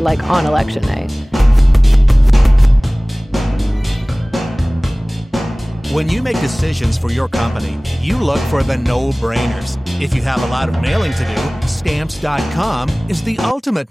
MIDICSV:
0, 0, Header, 1, 3, 480
1, 0, Start_track
1, 0, Tempo, 502513
1, 790, Time_signature, 4, 2, 24, 8
1, 12906, End_track
2, 0, Start_track
2, 0, Title_t, "Fingered electric bass"
2, 0, Program_c, 0, 33
2, 79, Note_on_c, 0, 38, 90
2, 256, Note_off_c, 0, 38, 0
2, 314, Note_on_c, 0, 38, 80
2, 492, Note_off_c, 0, 38, 0
2, 555, Note_on_c, 0, 45, 78
2, 733, Note_off_c, 0, 45, 0
2, 793, Note_on_c, 0, 38, 88
2, 1151, Note_off_c, 0, 38, 0
2, 1262, Note_on_c, 0, 38, 85
2, 1444, Note_off_c, 0, 38, 0
2, 1506, Note_on_c, 0, 38, 79
2, 1686, Note_off_c, 0, 38, 0
2, 1751, Note_on_c, 0, 44, 78
2, 1929, Note_off_c, 0, 44, 0
2, 1988, Note_on_c, 0, 38, 85
2, 2167, Note_off_c, 0, 38, 0
2, 2235, Note_on_c, 0, 38, 83
2, 2411, Note_off_c, 0, 38, 0
2, 2469, Note_on_c, 0, 35, 79
2, 2647, Note_off_c, 0, 35, 0
2, 2711, Note_on_c, 0, 33, 85
2, 3068, Note_off_c, 0, 33, 0
2, 3178, Note_on_c, 0, 33, 78
2, 3360, Note_off_c, 0, 33, 0
2, 3425, Note_on_c, 0, 44, 77
2, 3604, Note_off_c, 0, 44, 0
2, 3658, Note_on_c, 0, 33, 85
2, 3840, Note_off_c, 0, 33, 0
2, 3905, Note_on_c, 0, 33, 81
2, 4084, Note_off_c, 0, 33, 0
2, 4134, Note_on_c, 0, 33, 80
2, 4317, Note_off_c, 0, 33, 0
2, 4379, Note_on_c, 0, 40, 78
2, 4560, Note_off_c, 0, 40, 0
2, 4618, Note_on_c, 0, 33, 84
2, 4979, Note_off_c, 0, 33, 0
2, 5092, Note_on_c, 0, 33, 81
2, 5275, Note_off_c, 0, 33, 0
2, 5337, Note_on_c, 0, 33, 88
2, 5519, Note_off_c, 0, 33, 0
2, 5575, Note_on_c, 0, 38, 86
2, 5758, Note_off_c, 0, 38, 0
2, 5815, Note_on_c, 0, 33, 88
2, 5998, Note_off_c, 0, 33, 0
2, 6057, Note_on_c, 0, 33, 79
2, 6239, Note_off_c, 0, 33, 0
2, 6292, Note_on_c, 0, 29, 83
2, 6475, Note_off_c, 0, 29, 0
2, 6531, Note_on_c, 0, 28, 83
2, 6895, Note_off_c, 0, 28, 0
2, 7007, Note_on_c, 0, 28, 85
2, 7193, Note_off_c, 0, 28, 0
2, 7252, Note_on_c, 0, 38, 84
2, 7436, Note_off_c, 0, 38, 0
2, 7488, Note_on_c, 0, 28, 83
2, 7674, Note_off_c, 0, 28, 0
2, 7738, Note_on_c, 0, 28, 88
2, 7920, Note_off_c, 0, 28, 0
2, 7970, Note_on_c, 0, 28, 83
2, 8155, Note_off_c, 0, 28, 0
2, 8214, Note_on_c, 0, 38, 81
2, 8398, Note_off_c, 0, 38, 0
2, 8458, Note_on_c, 0, 36, 84
2, 8820, Note_off_c, 0, 36, 0
2, 8935, Note_on_c, 0, 36, 84
2, 9118, Note_off_c, 0, 36, 0
2, 9175, Note_on_c, 0, 36, 80
2, 9358, Note_off_c, 0, 36, 0
2, 9416, Note_on_c, 0, 41, 83
2, 9599, Note_off_c, 0, 41, 0
2, 9663, Note_on_c, 0, 36, 85
2, 9844, Note_off_c, 0, 36, 0
2, 9886, Note_on_c, 0, 36, 74
2, 10074, Note_off_c, 0, 36, 0
2, 10135, Note_on_c, 0, 40, 79
2, 10319, Note_off_c, 0, 40, 0
2, 10382, Note_on_c, 0, 29, 87
2, 10580, Note_off_c, 0, 29, 0
2, 10617, Note_on_c, 0, 29, 73
2, 10817, Note_off_c, 0, 29, 0
2, 10855, Note_on_c, 0, 29, 87
2, 11056, Note_off_c, 0, 29, 0
2, 11102, Note_on_c, 0, 29, 82
2, 11300, Note_off_c, 0, 29, 0
2, 11341, Note_on_c, 0, 31, 82
2, 11540, Note_off_c, 0, 31, 0
2, 11587, Note_on_c, 0, 31, 84
2, 11784, Note_off_c, 0, 31, 0
2, 11828, Note_on_c, 0, 38, 82
2, 12025, Note_off_c, 0, 38, 0
2, 12066, Note_on_c, 0, 31, 86
2, 12264, Note_off_c, 0, 31, 0
2, 12304, Note_on_c, 0, 33, 86
2, 12699, Note_off_c, 0, 33, 0
2, 12782, Note_on_c, 0, 45, 85
2, 12906, Note_off_c, 0, 45, 0
2, 12906, End_track
3, 0, Start_track
3, 0, Title_t, "Drums"
3, 77, Note_on_c, 9, 36, 73
3, 79, Note_on_c, 9, 42, 52
3, 172, Note_off_c, 9, 36, 0
3, 174, Note_off_c, 9, 42, 0
3, 197, Note_on_c, 9, 38, 32
3, 292, Note_off_c, 9, 38, 0
3, 321, Note_on_c, 9, 38, 96
3, 321, Note_on_c, 9, 42, 74
3, 416, Note_off_c, 9, 38, 0
3, 416, Note_off_c, 9, 42, 0
3, 556, Note_on_c, 9, 36, 80
3, 556, Note_on_c, 9, 42, 54
3, 651, Note_off_c, 9, 42, 0
3, 652, Note_off_c, 9, 36, 0
3, 793, Note_on_c, 9, 42, 69
3, 795, Note_on_c, 9, 36, 102
3, 889, Note_off_c, 9, 42, 0
3, 890, Note_off_c, 9, 36, 0
3, 1038, Note_on_c, 9, 42, 54
3, 1134, Note_off_c, 9, 42, 0
3, 1275, Note_on_c, 9, 38, 102
3, 1275, Note_on_c, 9, 42, 74
3, 1371, Note_off_c, 9, 38, 0
3, 1371, Note_off_c, 9, 42, 0
3, 1516, Note_on_c, 9, 42, 54
3, 1612, Note_off_c, 9, 42, 0
3, 1753, Note_on_c, 9, 42, 83
3, 1848, Note_off_c, 9, 42, 0
3, 1989, Note_on_c, 9, 36, 80
3, 1990, Note_on_c, 9, 42, 54
3, 2085, Note_off_c, 9, 36, 0
3, 2085, Note_off_c, 9, 42, 0
3, 2225, Note_on_c, 9, 38, 93
3, 2225, Note_on_c, 9, 42, 77
3, 2321, Note_off_c, 9, 38, 0
3, 2321, Note_off_c, 9, 42, 0
3, 2469, Note_on_c, 9, 36, 79
3, 2470, Note_on_c, 9, 42, 57
3, 2564, Note_off_c, 9, 36, 0
3, 2566, Note_off_c, 9, 42, 0
3, 2710, Note_on_c, 9, 36, 90
3, 2710, Note_on_c, 9, 42, 79
3, 2805, Note_off_c, 9, 36, 0
3, 2805, Note_off_c, 9, 42, 0
3, 2950, Note_on_c, 9, 42, 61
3, 3046, Note_off_c, 9, 42, 0
3, 3190, Note_on_c, 9, 38, 98
3, 3190, Note_on_c, 9, 42, 82
3, 3285, Note_off_c, 9, 38, 0
3, 3285, Note_off_c, 9, 42, 0
3, 3428, Note_on_c, 9, 42, 59
3, 3523, Note_off_c, 9, 42, 0
3, 3668, Note_on_c, 9, 42, 82
3, 3764, Note_off_c, 9, 42, 0
3, 3904, Note_on_c, 9, 36, 81
3, 3905, Note_on_c, 9, 42, 57
3, 4000, Note_off_c, 9, 36, 0
3, 4000, Note_off_c, 9, 42, 0
3, 4140, Note_on_c, 9, 38, 97
3, 4140, Note_on_c, 9, 42, 76
3, 4235, Note_off_c, 9, 38, 0
3, 4235, Note_off_c, 9, 42, 0
3, 4382, Note_on_c, 9, 36, 82
3, 4382, Note_on_c, 9, 42, 55
3, 4477, Note_off_c, 9, 36, 0
3, 4477, Note_off_c, 9, 42, 0
3, 4617, Note_on_c, 9, 42, 73
3, 4620, Note_on_c, 9, 36, 101
3, 4712, Note_off_c, 9, 42, 0
3, 4716, Note_off_c, 9, 36, 0
3, 4860, Note_on_c, 9, 42, 51
3, 4955, Note_off_c, 9, 42, 0
3, 5097, Note_on_c, 9, 38, 111
3, 5097, Note_on_c, 9, 42, 75
3, 5192, Note_off_c, 9, 38, 0
3, 5192, Note_off_c, 9, 42, 0
3, 5337, Note_on_c, 9, 42, 55
3, 5432, Note_off_c, 9, 42, 0
3, 5578, Note_on_c, 9, 42, 74
3, 5674, Note_off_c, 9, 42, 0
3, 5812, Note_on_c, 9, 42, 55
3, 5816, Note_on_c, 9, 36, 77
3, 5908, Note_off_c, 9, 42, 0
3, 5912, Note_off_c, 9, 36, 0
3, 6054, Note_on_c, 9, 38, 97
3, 6054, Note_on_c, 9, 42, 78
3, 6149, Note_off_c, 9, 38, 0
3, 6149, Note_off_c, 9, 42, 0
3, 6290, Note_on_c, 9, 42, 60
3, 6295, Note_on_c, 9, 36, 82
3, 6385, Note_off_c, 9, 42, 0
3, 6390, Note_off_c, 9, 36, 0
3, 6530, Note_on_c, 9, 42, 75
3, 6535, Note_on_c, 9, 36, 94
3, 6625, Note_off_c, 9, 42, 0
3, 6630, Note_off_c, 9, 36, 0
3, 6767, Note_on_c, 9, 42, 62
3, 6863, Note_off_c, 9, 42, 0
3, 7006, Note_on_c, 9, 38, 105
3, 7006, Note_on_c, 9, 42, 84
3, 7102, Note_off_c, 9, 38, 0
3, 7102, Note_off_c, 9, 42, 0
3, 7251, Note_on_c, 9, 42, 62
3, 7347, Note_off_c, 9, 42, 0
3, 7494, Note_on_c, 9, 42, 86
3, 7590, Note_off_c, 9, 42, 0
3, 7735, Note_on_c, 9, 42, 59
3, 7737, Note_on_c, 9, 36, 81
3, 7830, Note_off_c, 9, 42, 0
3, 7833, Note_off_c, 9, 36, 0
3, 7977, Note_on_c, 9, 38, 102
3, 7977, Note_on_c, 9, 42, 85
3, 8073, Note_off_c, 9, 38, 0
3, 8073, Note_off_c, 9, 42, 0
3, 8215, Note_on_c, 9, 42, 60
3, 8218, Note_on_c, 9, 36, 81
3, 8311, Note_off_c, 9, 42, 0
3, 8313, Note_off_c, 9, 36, 0
3, 8458, Note_on_c, 9, 42, 77
3, 8460, Note_on_c, 9, 36, 103
3, 8554, Note_off_c, 9, 42, 0
3, 8556, Note_off_c, 9, 36, 0
3, 8701, Note_on_c, 9, 42, 54
3, 8796, Note_off_c, 9, 42, 0
3, 8938, Note_on_c, 9, 38, 102
3, 8938, Note_on_c, 9, 42, 78
3, 9034, Note_off_c, 9, 38, 0
3, 9034, Note_off_c, 9, 42, 0
3, 9057, Note_on_c, 9, 38, 31
3, 9152, Note_off_c, 9, 38, 0
3, 9179, Note_on_c, 9, 42, 55
3, 9274, Note_off_c, 9, 42, 0
3, 9420, Note_on_c, 9, 42, 80
3, 9515, Note_off_c, 9, 42, 0
3, 9662, Note_on_c, 9, 42, 52
3, 9665, Note_on_c, 9, 36, 81
3, 9757, Note_off_c, 9, 42, 0
3, 9761, Note_off_c, 9, 36, 0
3, 9901, Note_on_c, 9, 38, 107
3, 9901, Note_on_c, 9, 42, 77
3, 9997, Note_off_c, 9, 38, 0
3, 9997, Note_off_c, 9, 42, 0
3, 10141, Note_on_c, 9, 48, 59
3, 10236, Note_off_c, 9, 48, 0
3, 10256, Note_on_c, 9, 43, 74
3, 10351, Note_off_c, 9, 43, 0
3, 10372, Note_on_c, 9, 49, 99
3, 10382, Note_on_c, 9, 36, 94
3, 10467, Note_off_c, 9, 49, 0
3, 10477, Note_off_c, 9, 36, 0
3, 10619, Note_on_c, 9, 42, 65
3, 10715, Note_off_c, 9, 42, 0
3, 10735, Note_on_c, 9, 38, 29
3, 10831, Note_off_c, 9, 38, 0
3, 10857, Note_on_c, 9, 38, 102
3, 10857, Note_on_c, 9, 42, 87
3, 10952, Note_off_c, 9, 38, 0
3, 10952, Note_off_c, 9, 42, 0
3, 11095, Note_on_c, 9, 42, 65
3, 11102, Note_on_c, 9, 36, 76
3, 11191, Note_off_c, 9, 42, 0
3, 11198, Note_off_c, 9, 36, 0
3, 11343, Note_on_c, 9, 42, 91
3, 11344, Note_on_c, 9, 36, 103
3, 11438, Note_off_c, 9, 42, 0
3, 11440, Note_off_c, 9, 36, 0
3, 11588, Note_on_c, 9, 42, 62
3, 11683, Note_off_c, 9, 42, 0
3, 11826, Note_on_c, 9, 38, 95
3, 11826, Note_on_c, 9, 42, 84
3, 11921, Note_off_c, 9, 38, 0
3, 11921, Note_off_c, 9, 42, 0
3, 12062, Note_on_c, 9, 42, 64
3, 12157, Note_off_c, 9, 42, 0
3, 12301, Note_on_c, 9, 42, 80
3, 12303, Note_on_c, 9, 36, 100
3, 12397, Note_off_c, 9, 42, 0
3, 12398, Note_off_c, 9, 36, 0
3, 12541, Note_on_c, 9, 42, 59
3, 12637, Note_off_c, 9, 42, 0
3, 12784, Note_on_c, 9, 38, 105
3, 12784, Note_on_c, 9, 42, 79
3, 12880, Note_off_c, 9, 38, 0
3, 12880, Note_off_c, 9, 42, 0
3, 12906, End_track
0, 0, End_of_file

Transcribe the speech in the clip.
like on election night. When you make decisions for your company, you look for the no brainers. If you have a lot of mailing to do, stamps.com is the ultimate